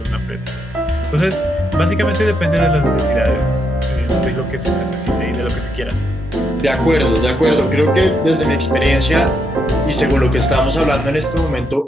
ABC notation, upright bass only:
X:1
M:4/4
L:1/8
Q:"Swing" 1/4=143
K:Cmix
V:1 name="Upright bass" clef=bass
=B,,,4 D,,2- (3D,, F,, ^F,, | F,,4 C,,4 | C,,2- (3C,, D,, B,,, A,,,2 _E,,2 | D,,2 A,,,2 G,,,4 |
C,,2 D,,2 G,,2 F,,2 | E,,2 C,,2 A,,,2 B,,,2 | C,,2 A,,,2 B,,,2 D,,2 |]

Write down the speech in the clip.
de una empresa. Entonces, básicamente depende de las necesidades, eh, de lo que se necesite y de lo que se quiera hacer. De acuerdo, de acuerdo. Creo que desde mi experiencia y según lo que estamos hablando en este momento,